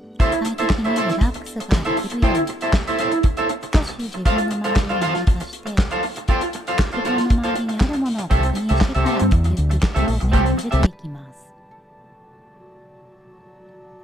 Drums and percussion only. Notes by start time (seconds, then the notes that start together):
0.20 kick, closed hi-hat
0.32 closed hi-hat
0.45 closed hi-hat
0.58 closed hi-hat
0.70 kick, snare, clap
0.84 closed hi-hat
0.96 closed hi-hat
1.09 snare, closed hi-hat
1.21 kick, closed hi-hat
1.34 closed hi-hat
1.46 closed hi-hat
1.60 closed hi-hat
1.72 kick, snare, clap
1.85 closed hi-hat
1.97 open hi-hat
2.10 closed hi-hat
2.22 kick, closed hi-hat
2.35 closed hi-hat
2.47 closed hi-hat
2.61 closed hi-hat
2.73 kick, snare, clap
2.87 closed hi-hat
2.99 closed hi-hat
3.12 closed hi-hat
3.23 kick, closed hi-hat
3.37 closed hi-hat
3.49 closed hi-hat
3.63 closed hi-hat
3.74 kick, snare, clap
3.87 closed hi-hat
3.99 open hi-hat
4.13 closed hi-hat
4.25 kick, closed hi-hat
4.38 closed hi-hat
4.51 closed hi-hat
4.64 closed hi-hat
4.76 kick, snare, clap
4.89 closed hi-hat
5.01 closed hi-hat
5.15 snare, closed hi-hat
5.27 kick, closed hi-hat
5.40 closed hi-hat
5.53 closed hi-hat
5.67 closed hi-hat
5.78 kick, snare, clap
5.91 closed hi-hat
6.03 open hi-hat
6.16 closed hi-hat
6.28 kick, closed hi-hat
6.41 closed hi-hat
6.53 closed hi-hat
6.67 closed hi-hat
6.79 kick, snare, clap
6.93 closed hi-hat
7.05 closed hi-hat
7.18 snare, closed hi-hat
7.30 kick, closed hi-hat
7.44 closed hi-hat
7.55 closed hi-hat
7.69 closed hi-hat
7.81 kick, snare, clap
7.93 closed hi-hat
8.06 open hi-hat
8.18 closed hi-hat
8.31 kick, closed hi-hat
8.43 closed hi-hat
8.55 closed hi-hat
8.69 closed hi-hat
8.81 kick, snare, clap
8.94 closed hi-hat
9.06 closed hi-hat
9.19 closed hi-hat
9.31 kick, closed hi-hat
9.44 closed hi-hat
9.57 closed hi-hat
9.71 closed hi-hat
9.83 kick, snare, clap
9.96 closed hi-hat
10.08 open hi-hat
10.21 closed hi-hat
10.33 kick, closed hi-hat
10.46 closed hi-hat
10.59 closed hi-hat
10.72 closed hi-hat
10.84 kick